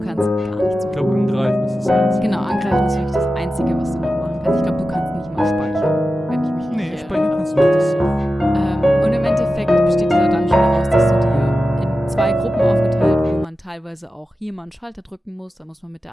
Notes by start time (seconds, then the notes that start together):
Already playing: A2 E3 A3 C#4 E4 A4 C#5
0.17 G#2 D#4 G#4 C5
0.59 F#4 C#5
1.00 C3 F#3 G#3
1.45 D#5
1.85 F#3 G#3 C4 F#5
1.89 C5 D#5
2.50 G#5
2.71 C#2 B4 F#5
3.14 G#4 B4 E5
3.58 E3 B3 C#4
4.03 D#5
4.45 E3 B3 C#4 E4 G#4 C#5 E5
4.93 F#5
5.37 G#2 B4 D#5 G#5
5.75 E5
5.82 D#3 A#4 B4 D#5
6.29 B3
7.14 D#4 D#5
7.57 D#3 F4 G#4 C#5
8.00 C#2
8.40 G#2 F5
8.83 C#3 C#5
9.26 D#5
9.68 F3 D#5
10.10 G#2 F5
10.51 C#2 C#5 E5 A#5
10.91 A#2 A#4 C#5 E5
11.34 C#3
12.18 C#4 E5
12.54 D#5
12.59 A#2 C#5
13.01 D#2 G4 A#4 D#5